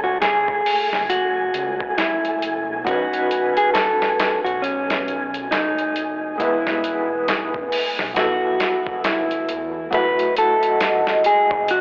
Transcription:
Already playing: C#2 A3 C#4 F#4 C#5 G#5
0.04 F#4
0.22 G#4, snare, closed hi-hat
0.48 kick
0.66 open hi-hat
0.92 F#1, snare
1.10 F#4, closed hi-hat
1.54 C#2, closed hi-hat
1.80 kick
1.98 F#1 E4, snare, closed hi-hat
2.25 closed hi-hat
2.42 closed hi-hat
2.68 B1
2.84 B1 F#3 C#4 D#4 F#4, kick, closed hi-hat
2.89 B4
3.13 closed hi-hat
3.31 closed hi-hat
3.57 G#4, closed hi-hat
3.74 A4, snare, closed hi-hat
4.02 snare
4.20 snare, closed hi-hat
4.45 B1 F#4, closed hi-hat
4.62 C#4, closed hi-hat
4.90 snare, closed hi-hat
5.07 B1, closed hi-hat
5.34 closed hi-hat
5.51 F#1 D#4, snare, closed hi-hat
5.78 closed hi-hat
5.96 E1, closed hi-hat
6.38 G#3 B3 E4, kick, closed hi-hat
6.43 B4
6.67 snare
6.84 closed hi-hat
7.28 snare, closed hi-hat
7.54 kick
7.72 open hi-hat
7.99 B1, snare
8.14 F#3 B3 E4 F#4, snare, closed hi-hat
8.19 A4
8.60 snare, closed hi-hat
8.87 F#1, kick
9.04 E4, snare, closed hi-hat
9.31 closed hi-hat
9.48 E2, closed hi-hat
9.91 F#1 F#3 A3 E4 B4 D#5, kick, closed hi-hat
9.95 F#4
10.19 closed hi-hat
10.36 A4, closed hi-hat
10.63 closed hi-hat
10.81 snare, closed hi-hat
11.07 snare
11.24 G#4, closed hi-hat
11.51 F#1, kick
11.68 F#4, closed hi-hat

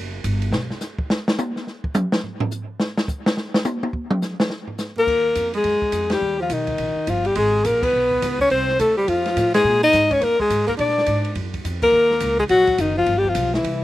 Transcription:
Already playing: F#1
0.24 G1, kick, hi-hat pedal, ride
0.42 ride
0.51 B1, snare
0.70 snare
0.81 snare, hi-hat pedal
0.99 kick
1.10 snare
1.28 snare
1.38 hi-hat pedal, high tom
1.56 snare
1.67 snare
1.84 kick
1.94 hi-hat pedal, mid tom
2.12 snare
2.24 floor tom
2.40 floor tom
2.51 hi-hat pedal
2.80 snare
2.97 snare
3.08 kick, hi-hat pedal
3.26 snare
3.37 snare
3.54 snare
3.65 hi-hat pedal, high tom
3.83 high tom
3.93 kick
4.11 mid tom
4.22 snare, hi-hat pedal
4.40 snare
4.50 snare
4.67 floor tom
4.78 snare, hi-hat pedal
4.96 A#3 A#4, floor tom
5.07 D#2, kick, crash
5.35 F2, kick, hi-hat pedal, ride
5.54 G#3 G#4, ride
5.64 F#2, kick, ride
5.82 muted upright bass stroke, kick
5.92 F2, kick, hi-hat pedal, ride
6.10 G3 G4, snare, ride
6.21 D#2
6.39 F3 F4
6.50 B1 D#3 D#4, kick, hi-hat pedal, ride
6.67 kick, ride
6.78 A#1, kick, ride
6.96 muted upright bass stroke
7.07 G1 F3 F4, kick, hi-hat pedal, ride
7.25 G3 G4, ride
7.35 G#1 G#3 G#4, kick, ride
7.64 A#1 A#3 A#4, kick, hi-hat pedal, ride
7.82 B3 B4, kick, crash
7.93 B1
8.11 kick
8.22 C#2, kick, snare, hi-hat pedal, ride
8.40 C#4 C#5, kick
8.50 C2 C4 C5, kick, ride
8.69 snare
8.79 D2 A3 A4, kick, hi-hat pedal, ride
8.97 G3 G4
9.08 F2 F3 F4, kick, ride
9.26 snare, ride
9.37 A2, kick, snare, hi-hat pedal, ride
9.54 G#3 G#4, snare, ride
9.64 A#2
9.83 D#4 D#5
9.93 G#2, kick, snare, hi-hat pedal, ride
10.11 C#4 C#5, kick, ride
10.21 F2 A#3 A#4, kick, ride
10.39 G#3 G#4, muted upright bass stroke, kick
10.50 G#2, kick, hi-hat pedal, ride
10.67 A#3 A#4, kick, ride
10.77 A#2 D4 D5, kick, ride
10.88 snare
10.98 snare
11.06 G#2, kick, hi-hat pedal, ride
11.25 ride
11.35 F#2, kick, ride
11.54 kick, ride
11.65 F2, kick, hi-hat pedal, ride
11.82 A#3 A#4, kick, crash
11.92 D#2
12.11 snare
12.20 C#2, kick, hi-hat pedal, ride
12.39 G#3 G#4, kick
12.49 A#1 F#3 F#4, kick, ride
12.67 kick, ride
12.78 F#1 D#3 D#4, kick, hi-hat pedal, ride
12.96 F3 F4
13.06 G1, kick, ride
13.17 G3 G4
13.25 F3, kick
13.29 F4
13.35 B1, kick, hi-hat pedal, ride
13.54 E3 E4, snare
13.64 C2, kick, ride

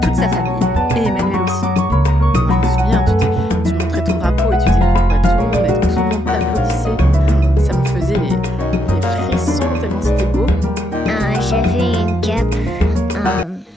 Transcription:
Already playing: B3 B4 D#5 E5 F#5 G#5
0.02 B1 A#5, high bongo, low bongo, high conga, claves, maracas
0.17 F#3 F#4 F#5 G#5, high bongo, high conga, maracas
0.32 F#3 F#4 F#5 A5, high bongo, maracas
0.45 C#5, high conga, claves
0.61 F#3 F#4 F#5, high bongo, high conga, maracas
0.74 E2 B3 B4 D5 A5, high bongo, high conga, maracas
0.90 G#5, high bongo, high conga, low conga, claves, maracas
1.04 B3 B4 D5 A#5, high bongo, high conga, low conga, maracas
1.18 F#2 B5, high bongo, low bongo, high conga, maracas
1.33 F#3 F#4 F#5 C#6, high bongo, high conga, maracas
1.47 D#6, high bongo, high conga, claves, maracas
1.62 F#3 F#4 F#5 D6, high bongo, high conga, maracas
1.76 C#6, high bongo, high conga, claves, maracas
1.90 C#2 A#3 A#4 C#5 B5, high bongo, high conga, maracas
2.05 A#5, high bongo, high conga, maracas
2.20 A#3 A#4 C#5 C#6, high conga
2.34 B1 D#6, high bongo, low bongo, high conga, claves, maracas
2.48 F#3 F#4 F#5 B5, high bongo, high conga, maracas
2.63 F#3 F#4 F#5 A5, high bongo, maracas
2.78 F#5, high conga, claves, maracas
2.92 F#3 F#4 F#5 G#5, high bongo, high conga, maracas
3.06 F#2 A3 A4 B4 F#5, high bongo, high conga, maracas
3.21 high bongo, high conga, low conga, claves, maracas
3.36 A3 A4 B4, high bongo, high conga, low conga
3.50 E2, high bongo, low bongo, high conga, maracas
3.65 E3 E4 E5, high bongo, high conga, maracas
3.80 high bongo, claves, maracas
3.94 E3 E4 E5, high bongo, high conga, maracas
4.08 high bongo, high conga, claves, maracas
4.22 B1 G#3 G#4 B4 D#5, high bongo, high conga, maracas
4.37 E5, high bongo, high conga, maracas
4.52 G#3 G#4 B4 F#5, high conga
4.66 F1 G#5, high bongo, low bongo, high conga, claves, maracas
4.81 F3 F4 F5 A#5, high bongo, high conga, maracas
4.95 F3 F4 F5 B5, high bongo, maracas
5.10 G#5, high conga, claves
5.24 F3 F4 F5, high bongo, high conga, maracas
5.38 A#1 G#3 G#4 A#4 C#5, high bongo, maracas
5.53 D5, high bongo, high conga, low conga, claves, maracas
5.68 G#3 F#4 G#4 A#4, high bongo, high conga, low conga, maracas
5.82 D#2, high bongo, low bongo, high conga, maracas
5.96 F#3 F#4 F#5, high bongo, high conga, maracas
6.11 high bongo, high conga, claves, maracas
6.25 A#2 F#3 F#4 F#5, high conga, maracas
6.41 high bongo, high conga, claves, maracas
6.54 A#1 G#2 A#3 A#4 C#5 F5, high conga, maracas
6.70 high bongo, high conga, maracas
6.84 F#2 A#3 A#4 C#5 D#5, high conga, maracas
6.99 C#2 F2 C#5, high bongo, low bongo, high conga, claves, maracas
7.13 D#2 E3 E4 B4 E5, maracas
7.28 E3 E4 E5, high bongo, maracas
7.42 high conga, claves, maracas
7.56 G#3 G#4 B4, high bongo, high conga, maracas
7.71 C2 G3 G4 A#4, high bongo, high conga, maracas
7.85 high bongo, high conga, claves, maracas
8.00 C2 E3 E4 E5, high bongo, high conga, maracas
8.15 B1 G3 G4 A#4, high bongo, low bongo, high conga, maracas
8.29 F#3 F#4 A#4, high bongo, high conga, maracas
8.44 high bongo, claves, maracas
8.58 F#2 D#3 D#4 C#5 D#5, maracas
8.73 high bongo, high conga, claves, maracas
8.88 F#2 F#3 F#4 A#4 D#5, high conga, maracas
9.02 A#2 F5, high bongo, high conga, maracas
9.17 F#2 F#3 F#4 A#4 D#5, high conga, maracas
9.31 E2 F#2 C#5, high bongo, low bongo, high conga, claves, maracas
9.46 D#2 D3 D4 B4 D5, maracas
9.59 E2 D3 D4 C#5 D5, high bongo, maracas
9.75 high conga, claves, maracas
9.90 G#3 G#4 B4, high bongo, high conga, maracas
10.03 B1 G#2 G#3 G#4 B4 D5, high bongo, high conga, maracas
10.19 high bongo, high conga, claves, maracas
10.33 D3 D4 D5, high bongo, high conga, maracas
10.47 D#2 G#3 G#4 B4, high bongo, low bongo, high conga, maracas
10.62 G3 G4 A#4, high bongo, high conga, maracas
10.76 high bongo, high conga, claves, maracas
10.91 A#2 D#3 D#4 D#5 G5, high conga, maracas
11.06 high bongo, high conga, claves, maracas
11.20 C2 G3 G4 A#4, high conga, maracas
11.35 A#2 F#5, high bongo, high conga, maracas
11.49 G2 G3 G4 A#4 E5, high conga, maracas
11.64 F2, high bongo, low bongo, high conga, claves, maracas
11.79 D#2 F3 F4 B4 F5, high conga, maracas
11.93 F3 F4 F5, high bongo, high conga, maracas
12.08 high conga, claves, maracas
12.22 G#3 G#4 B4, high bongo, high conga, maracas
12.36 A#1 G#3 G#4 A#4, high bongo, high conga, maracas
12.51 high bongo, high conga, claves, maracas
12.66 D2 F3 F4 F5, high bongo, high conga, maracas
12.80 D#2 G#3 G#4 A#4, high bongo, low bongo, high conga, maracas
12.95 A#3 A#4 C#5, high bongo, high conga, maracas
13.10 high bongo, claves, maracas
13.24 A#2 F#3 F#4 F#5, high conga, maracas
13.38 high bongo, high conga, claves, maracas

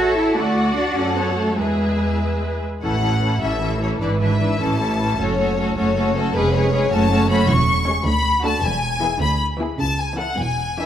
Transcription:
Already playing: A1 F#4 A4 C#5
0.00 A4 E5
0.17 E4
0.36 D2 A3 F#4 D5 F#5
0.76 D4
0.96 F#2 C#4 A4
1.17 B3 C#5
1.38 A3
1.58 E2 G#3 G#4 B4 E5
2.83 A1 A2 E3 C#4 E4 A4 F#5
3.02 E3 C#4 E4 A4
3.22 E3 C#4 E4 A4
3.42 A1 A2 E3 C#4 E4 A4 E5
3.61 E3 C#4 E4 A4
3.81 E3 C#4 E4 A4 C#5
4.01 G#1 G#2 E3 D4 E4 B4 D5
4.21 E3 D4 E4 B4 E5
4.41 E3 D4 E4 B4
4.61 A1 A2 E3 C#4 E4 A4 A5
4.80 E3 C#4 E4 A4
5.00 E3 C#4 E4 A4
5.19 F#1 F#2 A3 C#4 F#4 A4 C#5
5.39 A3 C#4 F#4 A4
5.58 A3 C#4 F#4 A4
5.76 F#1 F#2 A3 C#4 F#4 A4 C#5
5.96 A3 C#4 F#4 A4
6.16 A3 C#4 F#4 A4
6.34 F1 F2 G#3 C#4 G#4 B4
6.53 G#3 C#4 G#4 B4 C#5
6.73 G#3 C#4 G#4 B4
6.92 F#1 F#2 A3 C#4 F#4 C#5 A5
7.11 A3 C#4 F#4 C#5
7.30 A3 C#4 F#4 C#5 B5
7.49 E1 E2 C#6
7.87 G#3 C#4 G#4 C#5
8.06 D2 B5
8.44 A3 D4 F#4 A4 A5
8.63 E1 E2 G#5
9.01 E3 B3 E4 G#4
9.20 D2 D3 B5
9.59 E3 B3 E4 G#4
9.78 C#2 C#3 A5
9.99 G#5
10.17 E3 C#4 E4 A4 F#5
10.38 E1 E2 G#5
10.79 E3 D4 E4 B4 E5

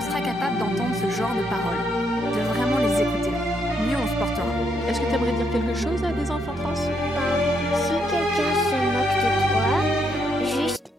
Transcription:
Already playing: G5
0.03 A#1 G3 D4 G4
0.40 F4
0.78 G4
1.14 A#4
1.88 A#3 A#4
2.24 D4 G4 D5
2.98 F4 F5
3.34 D4 F4 F5
3.71 D#4 D#5
4.06 D4 D5
4.41 D2 A#3 F4 A#4
4.77 D4
5.12 F4
5.83 G4
6.53 F1 D4 F4 D5 G#5
6.91 G4
7.26 F4
7.64 A#4
8.02 G#4 G#5
8.40 F4
8.73 G1 D4 G4 G5
9.44 G4
9.78 D#4 D#5
10.13 D4 F4 D5
10.48 B3 B4

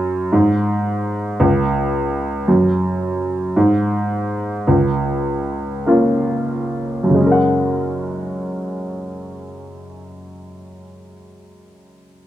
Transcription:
Already playing: F#2
0.32 G#2
1.40 C#2
2.48 F#2
3.56 G#2
4.67 C#2
5.86 A#3 C#4 F4
7.03 F#2
7.09 C#3
7.14 G#3
7.20 C#4
7.26 A#4
7.31 F#5

